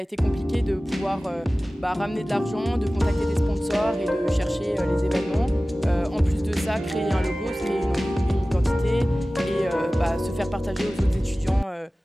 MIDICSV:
0, 0, Header, 1, 6, 480
1, 0, Start_track
1, 0, Key_signature, -3, "major"
1, 0, Tempo, 705882
1, 126, Time_signature, 4, 2, 24, 8
1, 7906, End_track
2, 0, Start_track
2, 0, Title_t, "Clean electric guitar"
2, 0, Program_c, 0, 27
2, 4600, Note_on_c, 0, 62, 53
2, 4601, Note_on_c, 0, 65, 62
2, 4686, Note_off_c, 0, 65, 0
2, 4687, Note_off_c, 0, 62, 0
2, 4693, Note_on_c, 0, 63, 63
2, 4696, Note_on_c, 0, 67, 65
2, 4826, Note_off_c, 0, 67, 0
2, 4827, Note_off_c, 0, 63, 0
2, 4837, Note_on_c, 0, 70, 81
2, 4842, Note_on_c, 0, 67, 69
2, 4924, Note_off_c, 0, 70, 0
2, 4927, Note_on_c, 0, 72, 78
2, 4928, Note_off_c, 0, 67, 0
2, 5063, Note_off_c, 0, 72, 0
2, 5072, Note_on_c, 0, 70, 65
2, 5075, Note_on_c, 0, 67, 57
2, 5764, Note_off_c, 0, 70, 0
2, 5765, Note_off_c, 0, 67, 0
2, 7906, End_track
3, 0, Start_track
3, 0, Title_t, "Tine electric piano"
3, 0, Program_c, 1, 4
3, 124, Note_on_c, 1, 58, 60
3, 132, Note_on_c, 1, 60, 55
3, 140, Note_on_c, 1, 62, 57
3, 145, Note_on_c, 1, 65, 54
3, 154, Note_on_c, 1, 67, 67
3, 251, Control_c, 1, 64, 127
3, 1324, Note_off_c, 1, 65, 0
3, 1332, Note_on_c, 1, 65, 64
3, 1345, Note_on_c, 1, 56, 52
3, 1439, Note_off_c, 1, 65, 0
3, 1448, Note_off_c, 1, 56, 0
3, 1538, Note_off_c, 1, 58, 0
3, 1542, Note_off_c, 1, 60, 0
3, 1546, Note_off_c, 1, 62, 0
3, 1553, Note_off_c, 1, 67, 0
3, 1569, Note_on_c, 1, 58, 44
3, 1574, Note_on_c, 1, 60, 43
3, 1574, Note_on_c, 1, 67, 72
3, 1579, Note_on_c, 1, 62, 41
3, 1580, Note_on_c, 1, 65, 42
3, 1583, Note_off_c, 1, 58, 0
3, 1584, Note_on_c, 1, 58, 59
3, 1584, Note_on_c, 1, 66, 41
3, 1622, Note_off_c, 1, 67, 0
3, 1628, Note_off_c, 1, 66, 0
3, 1631, Note_on_c, 1, 67, 52
3, 2028, Note_off_c, 1, 58, 0
3, 2050, Note_off_c, 1, 60, 0
3, 2051, Note_off_c, 1, 62, 0
3, 2051, Note_on_c, 1, 53, 51
3, 2052, Note_on_c, 1, 70, 97
3, 2053, Note_off_c, 1, 65, 0
3, 2054, Control_c, 1, 64, 0
3, 2055, Note_on_c, 1, 55, 46
3, 2059, Note_on_c, 1, 62, 69
3, 2078, Note_off_c, 1, 67, 0
3, 2162, Control_c, 1, 64, 127
3, 2506, Note_off_c, 1, 62, 0
3, 2534, Note_on_c, 1, 74, 91
3, 2541, Note_on_c, 1, 65, 72
3, 2544, Note_off_c, 1, 70, 0
3, 2641, Note_off_c, 1, 74, 0
3, 2646, Note_off_c, 1, 65, 0
3, 2775, Note_on_c, 1, 72, 97
3, 2783, Note_on_c, 1, 63, 75
3, 3224, Note_off_c, 1, 72, 0
3, 3228, Note_off_c, 1, 63, 0
3, 3245, Note_off_c, 1, 53, 0
3, 3249, Note_off_c, 1, 55, 0
3, 3252, Note_on_c, 1, 70, 84
3, 3253, Note_on_c, 1, 53, 46
3, 3257, Note_on_c, 1, 55, 44
3, 3258, Note_on_c, 1, 62, 64
3, 3466, Note_off_c, 1, 53, 0
3, 3468, Note_off_c, 1, 55, 0
3, 3478, Note_off_c, 1, 62, 0
3, 3492, Note_on_c, 1, 67, 69
3, 3496, Note_off_c, 1, 70, 0
3, 3503, Note_on_c, 1, 58, 53
3, 3846, Note_off_c, 1, 67, 0
3, 3852, Note_off_c, 1, 58, 0
3, 3971, Note_on_c, 1, 53, 52
3, 3973, Note_on_c, 1, 55, 51
3, 3980, Note_on_c, 1, 62, 60
3, 4306, Note_off_c, 1, 53, 0
3, 4307, Note_off_c, 1, 55, 0
3, 4311, Note_off_c, 1, 62, 0
3, 5175, Note_on_c, 1, 65, 72
3, 5184, Note_on_c, 1, 56, 60
3, 5394, Note_off_c, 1, 65, 0
3, 5399, Note_off_c, 1, 56, 0
3, 5414, Note_on_c, 1, 67, 78
3, 5424, Note_on_c, 1, 58, 62
3, 5868, Note_off_c, 1, 58, 0
3, 5895, Control_c, 1, 64, 0
3, 5896, Note_on_c, 1, 70, 99
3, 5905, Note_off_c, 1, 67, 0
3, 5906, Note_on_c, 1, 61, 74
3, 6022, Control_c, 1, 64, 127
3, 6137, Note_on_c, 1, 51, 52
3, 6138, Note_off_c, 1, 61, 0
3, 6140, Note_on_c, 1, 58, 48
3, 6146, Note_on_c, 1, 61, 58
3, 6344, Note_off_c, 1, 70, 0
3, 6370, Note_on_c, 1, 73, 97
3, 6386, Note_on_c, 1, 66, 71
3, 6469, Note_off_c, 1, 51, 0
3, 6471, Note_off_c, 1, 58, 0
3, 6474, Note_off_c, 1, 61, 0
3, 6600, Note_off_c, 1, 66, 0
3, 6610, Note_on_c, 1, 71, 99
3, 6616, Note_off_c, 1, 73, 0
3, 6626, Note_on_c, 1, 63, 72
3, 6717, Note_off_c, 1, 71, 0
3, 6729, Note_off_c, 1, 63, 0
3, 6855, Note_on_c, 1, 66, 76
3, 6870, Note_on_c, 1, 58, 55
3, 7544, Note_off_c, 1, 66, 0
3, 7551, Note_off_c, 1, 58, 0
3, 7816, Control_c, 1, 64, 0
3, 7818, Note_on_c, 1, 55, 52
3, 7820, Note_on_c, 1, 58, 46
3, 7824, Note_on_c, 1, 60, 61
3, 7906, Note_off_c, 1, 55, 0
3, 7906, Note_off_c, 1, 58, 0
3, 7906, Note_off_c, 1, 60, 0
3, 7906, End_track
4, 0, Start_track
4, 0, Title_t, "Upright bass"
4, 0, Program_c, 2, 32
4, 133, Note_on_c, 2, 39, 65
4, 2022, Note_off_c, 2, 39, 0
4, 2054, Note_on_c, 2, 39, 86
4, 2361, Note_off_c, 2, 39, 0
4, 2916, Note_on_c, 2, 34, 76
4, 3185, Note_off_c, 2, 34, 0
4, 3259, Note_on_c, 2, 36, 83
4, 3448, Note_off_c, 2, 36, 0
4, 3636, Note_on_c, 2, 38, 77
4, 3711, Note_off_c, 2, 38, 0
4, 3735, Note_on_c, 2, 38, 81
4, 3925, Note_off_c, 2, 38, 0
4, 4214, Note_on_c, 2, 39, 90
4, 4807, Note_off_c, 2, 39, 0
4, 5319, Note_on_c, 2, 36, 82
4, 5393, Note_off_c, 2, 36, 0
4, 5417, Note_on_c, 2, 38, 78
4, 5607, Note_off_c, 2, 38, 0
4, 5795, Note_on_c, 2, 32, 77
4, 5871, Note_off_c, 2, 32, 0
4, 5894, Note_on_c, 2, 35, 99
4, 6201, Note_off_c, 2, 35, 0
4, 6757, Note_on_c, 2, 30, 87
4, 7303, Note_off_c, 2, 30, 0
4, 7478, Note_on_c, 2, 34, 73
4, 7553, Note_off_c, 2, 34, 0
4, 7577, Note_on_c, 2, 30, 90
4, 7815, Note_off_c, 2, 30, 0
4, 7815, Note_on_c, 2, 32, 92
4, 7906, Note_off_c, 2, 32, 0
4, 7906, End_track
5, 0, Start_track
5, 0, Title_t, "Muted upright bass strokes"
5, 2441, Note_on_c, 9, 29, 41
5, 2509, Note_off_c, 9, 29, 0
5, 2778, Note_on_c, 9, 29, 43
5, 2846, Note_off_c, 9, 29, 0
5, 5176, Note_on_c, 9, 29, 40
5, 5244, Note_off_c, 9, 29, 0
5, 6278, Note_on_c, 9, 29, 45
5, 6346, Note_off_c, 9, 29, 0
5, 6617, Note_on_c, 9, 29, 45
5, 6685, Note_off_c, 9, 29, 0
5, 7906, End_track
6, 0, Start_track
6, 0, Title_t, "Drums"
6, 122, Note_on_c, 9, 42, 57
6, 127, Note_on_c, 9, 36, 93
6, 190, Note_off_c, 9, 42, 0
6, 195, Note_off_c, 9, 36, 0
6, 363, Note_on_c, 9, 42, 43
6, 370, Note_on_c, 9, 36, 63
6, 431, Note_off_c, 9, 42, 0
6, 438, Note_off_c, 9, 36, 0
6, 604, Note_on_c, 9, 42, 65
6, 628, Note_on_c, 9, 38, 90
6, 628, Note_on_c, 9, 39, 70
6, 672, Note_off_c, 9, 42, 0
6, 696, Note_off_c, 9, 38, 0
6, 696, Note_off_c, 9, 39, 0
6, 845, Note_on_c, 9, 42, 47
6, 913, Note_off_c, 9, 42, 0
6, 992, Note_on_c, 9, 36, 76
6, 1005, Note_on_c, 9, 38, 25
6, 1060, Note_off_c, 9, 36, 0
6, 1073, Note_off_c, 9, 38, 0
6, 1082, Note_on_c, 9, 42, 61
6, 1107, Note_on_c, 9, 38, 41
6, 1150, Note_off_c, 9, 42, 0
6, 1175, Note_off_c, 9, 38, 0
6, 1323, Note_on_c, 9, 42, 54
6, 1326, Note_on_c, 9, 48, 54
6, 1391, Note_off_c, 9, 42, 0
6, 1394, Note_off_c, 9, 48, 0
6, 1470, Note_on_c, 9, 48, 51
6, 1538, Note_off_c, 9, 48, 0
6, 1560, Note_on_c, 9, 42, 77
6, 1565, Note_on_c, 9, 47, 60
6, 1628, Note_off_c, 9, 42, 0
6, 1633, Note_off_c, 9, 47, 0
6, 1807, Note_on_c, 9, 43, 74
6, 1808, Note_on_c, 9, 42, 56
6, 1875, Note_off_c, 9, 43, 0
6, 1876, Note_off_c, 9, 42, 0
6, 1949, Note_on_c, 9, 42, 42
6, 1950, Note_on_c, 9, 43, 70
6, 2017, Note_off_c, 9, 42, 0
6, 2018, Note_off_c, 9, 43, 0
6, 2039, Note_on_c, 9, 82, 57
6, 2042, Note_on_c, 9, 42, 71
6, 2046, Note_on_c, 9, 49, 81
6, 2047, Note_on_c, 9, 36, 97
6, 2107, Note_off_c, 9, 82, 0
6, 2110, Note_off_c, 9, 42, 0
6, 2114, Note_off_c, 9, 49, 0
6, 2115, Note_off_c, 9, 36, 0
6, 2193, Note_on_c, 9, 82, 35
6, 2261, Note_off_c, 9, 82, 0
6, 2281, Note_on_c, 9, 42, 52
6, 2289, Note_on_c, 9, 36, 77
6, 2349, Note_off_c, 9, 42, 0
6, 2357, Note_off_c, 9, 36, 0
6, 2421, Note_on_c, 9, 82, 43
6, 2489, Note_off_c, 9, 82, 0
6, 2519, Note_on_c, 9, 42, 72
6, 2520, Note_on_c, 9, 26, 58
6, 2520, Note_on_c, 9, 82, 54
6, 2542, Note_on_c, 9, 38, 91
6, 2542, Note_on_c, 9, 39, 78
6, 2587, Note_off_c, 9, 42, 0
6, 2588, Note_off_c, 9, 26, 0
6, 2588, Note_off_c, 9, 82, 0
6, 2610, Note_off_c, 9, 38, 0
6, 2610, Note_off_c, 9, 39, 0
6, 2674, Note_on_c, 9, 82, 39
6, 2742, Note_off_c, 9, 82, 0
6, 2762, Note_on_c, 9, 82, 35
6, 2763, Note_on_c, 9, 42, 56
6, 2830, Note_off_c, 9, 82, 0
6, 2831, Note_off_c, 9, 42, 0
6, 2910, Note_on_c, 9, 82, 49
6, 2911, Note_on_c, 9, 36, 83
6, 2924, Note_on_c, 9, 38, 28
6, 2978, Note_off_c, 9, 82, 0
6, 2979, Note_off_c, 9, 36, 0
6, 2992, Note_off_c, 9, 38, 0
6, 3001, Note_on_c, 9, 42, 69
6, 3006, Note_on_c, 9, 82, 60
6, 3069, Note_off_c, 9, 42, 0
6, 3074, Note_off_c, 9, 82, 0
6, 3150, Note_on_c, 9, 82, 41
6, 3218, Note_off_c, 9, 82, 0
6, 3242, Note_on_c, 9, 42, 57
6, 3252, Note_on_c, 9, 82, 47
6, 3310, Note_off_c, 9, 42, 0
6, 3320, Note_off_c, 9, 82, 0
6, 3388, Note_on_c, 9, 82, 42
6, 3456, Note_off_c, 9, 82, 0
6, 3477, Note_on_c, 9, 26, 56
6, 3477, Note_on_c, 9, 82, 54
6, 3479, Note_on_c, 9, 42, 79
6, 3501, Note_on_c, 9, 38, 98
6, 3501, Note_on_c, 9, 39, 81
6, 3545, Note_off_c, 9, 26, 0
6, 3545, Note_off_c, 9, 82, 0
6, 3547, Note_off_c, 9, 42, 0
6, 3569, Note_off_c, 9, 38, 0
6, 3569, Note_off_c, 9, 39, 0
6, 3630, Note_on_c, 9, 36, 85
6, 3640, Note_on_c, 9, 82, 38
6, 3698, Note_off_c, 9, 36, 0
6, 3708, Note_off_c, 9, 82, 0
6, 3727, Note_on_c, 9, 42, 58
6, 3795, Note_off_c, 9, 42, 0
6, 3866, Note_on_c, 9, 82, 49
6, 3870, Note_on_c, 9, 42, 45
6, 3934, Note_off_c, 9, 82, 0
6, 3938, Note_off_c, 9, 42, 0
6, 3957, Note_on_c, 9, 82, 56
6, 3962, Note_on_c, 9, 42, 68
6, 3967, Note_on_c, 9, 36, 97
6, 4025, Note_off_c, 9, 82, 0
6, 4030, Note_off_c, 9, 42, 0
6, 4035, Note_off_c, 9, 36, 0
6, 4112, Note_on_c, 9, 82, 38
6, 4180, Note_off_c, 9, 82, 0
6, 4200, Note_on_c, 9, 42, 49
6, 4209, Note_on_c, 9, 36, 77
6, 4268, Note_off_c, 9, 42, 0
6, 4277, Note_off_c, 9, 36, 0
6, 4343, Note_on_c, 9, 82, 42
6, 4411, Note_off_c, 9, 82, 0
6, 4441, Note_on_c, 9, 42, 75
6, 4442, Note_on_c, 9, 26, 56
6, 4442, Note_on_c, 9, 82, 56
6, 4465, Note_on_c, 9, 38, 100
6, 4465, Note_on_c, 9, 39, 77
6, 4509, Note_off_c, 9, 42, 0
6, 4510, Note_off_c, 9, 26, 0
6, 4510, Note_off_c, 9, 82, 0
6, 4533, Note_off_c, 9, 38, 0
6, 4533, Note_off_c, 9, 39, 0
6, 4595, Note_on_c, 9, 82, 41
6, 4663, Note_off_c, 9, 82, 0
6, 4684, Note_on_c, 9, 82, 38
6, 4686, Note_on_c, 9, 42, 53
6, 4752, Note_off_c, 9, 82, 0
6, 4754, Note_off_c, 9, 42, 0
6, 4832, Note_on_c, 9, 36, 84
6, 4835, Note_on_c, 9, 82, 50
6, 4848, Note_on_c, 9, 38, 27
6, 4900, Note_off_c, 9, 36, 0
6, 4903, Note_off_c, 9, 82, 0
6, 4916, Note_off_c, 9, 38, 0
6, 4924, Note_on_c, 9, 42, 70
6, 4932, Note_on_c, 9, 82, 63
6, 4992, Note_off_c, 9, 42, 0
6, 5000, Note_off_c, 9, 82, 0
6, 5077, Note_on_c, 9, 82, 43
6, 5145, Note_off_c, 9, 82, 0
6, 5166, Note_on_c, 9, 42, 64
6, 5178, Note_on_c, 9, 82, 48
6, 5234, Note_off_c, 9, 42, 0
6, 5246, Note_off_c, 9, 82, 0
6, 5316, Note_on_c, 9, 82, 44
6, 5384, Note_off_c, 9, 82, 0
6, 5402, Note_on_c, 9, 42, 85
6, 5403, Note_on_c, 9, 26, 60
6, 5403, Note_on_c, 9, 82, 58
6, 5424, Note_on_c, 9, 38, 105
6, 5424, Note_on_c, 9, 39, 78
6, 5470, Note_off_c, 9, 42, 0
6, 5471, Note_off_c, 9, 26, 0
6, 5471, Note_off_c, 9, 82, 0
6, 5492, Note_off_c, 9, 38, 0
6, 5492, Note_off_c, 9, 39, 0
6, 5553, Note_on_c, 9, 36, 84
6, 5563, Note_on_c, 9, 82, 37
6, 5621, Note_off_c, 9, 36, 0
6, 5631, Note_off_c, 9, 82, 0
6, 5643, Note_on_c, 9, 36, 80
6, 5648, Note_on_c, 9, 42, 61
6, 5711, Note_off_c, 9, 36, 0
6, 5716, Note_off_c, 9, 42, 0
6, 5790, Note_on_c, 9, 36, 79
6, 5790, Note_on_c, 9, 42, 47
6, 5790, Note_on_c, 9, 82, 49
6, 5858, Note_off_c, 9, 36, 0
6, 5858, Note_off_c, 9, 42, 0
6, 5858, Note_off_c, 9, 82, 0
6, 5880, Note_on_c, 9, 82, 56
6, 5883, Note_on_c, 9, 42, 70
6, 5888, Note_on_c, 9, 36, 106
6, 5948, Note_off_c, 9, 82, 0
6, 5951, Note_off_c, 9, 42, 0
6, 5956, Note_off_c, 9, 36, 0
6, 6035, Note_on_c, 9, 82, 36
6, 6103, Note_off_c, 9, 82, 0
6, 6122, Note_on_c, 9, 42, 52
6, 6130, Note_on_c, 9, 36, 78
6, 6190, Note_off_c, 9, 42, 0
6, 6198, Note_off_c, 9, 36, 0
6, 6263, Note_on_c, 9, 82, 42
6, 6331, Note_off_c, 9, 82, 0
6, 6360, Note_on_c, 9, 42, 75
6, 6362, Note_on_c, 9, 26, 58
6, 6362, Note_on_c, 9, 82, 55
6, 6384, Note_on_c, 9, 38, 99
6, 6384, Note_on_c, 9, 39, 75
6, 6428, Note_off_c, 9, 42, 0
6, 6430, Note_off_c, 9, 26, 0
6, 6430, Note_off_c, 9, 82, 0
6, 6452, Note_off_c, 9, 38, 0
6, 6452, Note_off_c, 9, 39, 0
6, 6518, Note_on_c, 9, 82, 39
6, 6586, Note_off_c, 9, 82, 0
6, 6603, Note_on_c, 9, 82, 36
6, 6604, Note_on_c, 9, 42, 55
6, 6671, Note_off_c, 9, 82, 0
6, 6672, Note_off_c, 9, 42, 0
6, 6753, Note_on_c, 9, 36, 92
6, 6753, Note_on_c, 9, 82, 49
6, 6767, Note_on_c, 9, 38, 29
6, 6821, Note_off_c, 9, 36, 0
6, 6821, Note_off_c, 9, 82, 0
6, 6835, Note_off_c, 9, 38, 0
6, 6842, Note_on_c, 9, 42, 73
6, 6850, Note_on_c, 9, 82, 62
6, 6910, Note_off_c, 9, 42, 0
6, 6918, Note_off_c, 9, 82, 0
6, 6997, Note_on_c, 9, 82, 39
6, 7065, Note_off_c, 9, 82, 0
6, 7083, Note_on_c, 9, 42, 61
6, 7099, Note_on_c, 9, 82, 52
6, 7151, Note_off_c, 9, 42, 0
6, 7167, Note_off_c, 9, 82, 0
6, 7232, Note_on_c, 9, 82, 41
6, 7300, Note_off_c, 9, 82, 0
6, 7319, Note_on_c, 9, 26, 59
6, 7319, Note_on_c, 9, 42, 82
6, 7319, Note_on_c, 9, 82, 58
6, 7340, Note_on_c, 9, 38, 102
6, 7340, Note_on_c, 9, 39, 83
6, 7387, Note_off_c, 9, 26, 0
6, 7387, Note_off_c, 9, 42, 0
6, 7387, Note_off_c, 9, 82, 0
6, 7408, Note_off_c, 9, 38, 0
6, 7408, Note_off_c, 9, 39, 0
6, 7472, Note_on_c, 9, 36, 85
6, 7481, Note_on_c, 9, 82, 40
6, 7540, Note_off_c, 9, 36, 0
6, 7549, Note_off_c, 9, 82, 0
6, 7567, Note_on_c, 9, 42, 59
6, 7635, Note_off_c, 9, 42, 0
6, 7707, Note_on_c, 9, 82, 46
6, 7711, Note_on_c, 9, 42, 47
6, 7775, Note_off_c, 9, 82, 0
6, 7779, Note_off_c, 9, 42, 0
6, 7797, Note_on_c, 9, 82, 61
6, 7803, Note_on_c, 9, 42, 68
6, 7808, Note_on_c, 9, 36, 96
6, 7865, Note_off_c, 9, 82, 0
6, 7871, Note_off_c, 9, 42, 0
6, 7876, Note_off_c, 9, 36, 0
6, 7906, End_track
0, 0, End_of_file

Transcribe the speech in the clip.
été compliqué de pouvoir bah, ramener de l'argent, de contacter des sponsors et de chercher les événements. en plus de ça, créer un logo, se créer une, une identité et bah, se faire partager aux autres étudiants